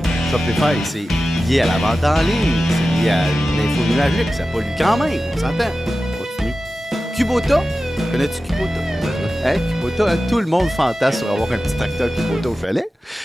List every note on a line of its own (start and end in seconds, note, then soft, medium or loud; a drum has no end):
0.04 0.54 E1 loud
0.04 0.57 E2 loud
0.04 kick loud
0.04 crash loud
0.30 open hi-hat medium
0.56 0.82 G1 loud
0.56 0.84 G2 medium
0.56 snare loud
0.56 open hi-hat medium
0.84 muted fingered electric bass stroke soft
0.84 muted distorted electric guitar stroke medium
0.84 open hi-hat medium
1.10 1.35 E2 medium
1.10 1.36 E3 medium
1.10 kick loud
1.10 open hi-hat medium
1.37 1.62 E1 medium
1.37 1.58 E2 medium
1.37 open hi-hat medium
1.63 1.89 E1 loud
1.63 1.88 E2 medium
1.63 snare loud
1.63 open hi-hat medium
1.90 2.15 E1 medium
1.90 2.11 E2 medium
1.90 open hi-hat medium
2.16 2.41 G1 loud
2.16 2.41 G2 loud
2.16 kick loud
2.16 open hi-hat medium
2.42 2.67 E2 medium
2.42 2.68 E3 loud
2.42 kick loud
2.42 open hi-hat medium
2.67 3.18 E1 loud
2.67 3.20 E2 medium
2.67 snare loud
2.67 open hi-hat medium
2.96 open hi-hat medium
3.21 3.71 D2 loud
3.21 3.74 D3 loud
3.21 snare medium
3.37 high tom medium
3.48 kick medium
3.74 4.24 A1 medium
3.74 4.26 A2 loud
3.74 snare medium
3.89 snare medium
4.02 floor tom loud
4.15 floor tom medium
4.27 4.76 E1 medium
4.27 4.82 E5 medium
4.27 kick medium
4.27 open hi-hat medium
4.54 open hi-hat soft
4.80 5.05 G1 loud
4.80 5.31 C#5 medium
4.80 snare medium
4.80 open hi-hat medium
5.07 5.32 E1 medium
5.07 open hi-hat medium
5.33 5.58 A1 medium
5.33 5.87 B4 medium
5.33 kick medium
5.33 open hi-hat medium
5.60 5.84 E1 medium
5.60 open hi-hat soft
5.86 6.10 B1 medium
5.86 6.13 B4 medium
5.86 snare medium
5.86 open hi-hat medium
6.13 6.40 B4 medium
6.13 open hi-hat medium
6.39 6.92 E5 medium
6.39 kick loud
6.39 open hi-hat medium
6.65 open hi-hat medium
6.91 7.47 E5 medium
6.91 snare loud
6.91 open hi-hat medium
7.17 7.42 E1 medium
7.17 open hi-hat medium
7.43 7.69 D2 medium
7.43 7.95 C#5 medium
7.43 kick medium
7.43 open hi-hat medium
7.70 7.95 E1 medium
7.70 open hi-hat medium
7.97 8.21 A1 medium
7.97 8.35 B4 medium
7.97 snare medium
7.97 open hi-hat medium
8.23 8.48 E1 medium
8.23 open hi-hat soft
8.49 8.98 E1 medium
8.49 8.95 E5 medium
8.49 kick loud
8.49 open hi-hat medium
8.75 open hi-hat soft
8.95 9.05 D5 medium
9.01 9.27 G1 loud
9.01 9.57 C#5 medium
9.01 snare loud
9.01 open hi-hat medium
9.28 9.53 E1 medium
9.28 open hi-hat soft
9.55 9.79 A1 medium
9.55 10.31 B4 medium
9.55 kick medium
9.55 open hi-hat medium
9.81 10.05 E1 medium
9.81 open hi-hat soft
10.07 10.31 B1 loud
10.07 snare medium
10.07 open hi-hat medium
10.33 open hi-hat soft
10.60 11.14 E5 medium
10.60 kick loud
10.60 open hi-hat medium
10.87 open hi-hat soft
11.09 11.37 C#5 medium
11.09 snare loud
11.09 open hi-hat medium
11.37 11.63 E1 medium
11.37 12.38 B4 medium
11.37 open hi-hat medium
11.65 11.89 D2 medium
11.65 kick medium
11.65 open hi-hat medium
11.91 12.16 E1 medium
11.91 open hi-hat medium
12.17 12.41 A1 medium
12.17 snare loud
12.17 open hi-hat medium
12.44 12.65 E1 medium
12.44 open hi-hat medium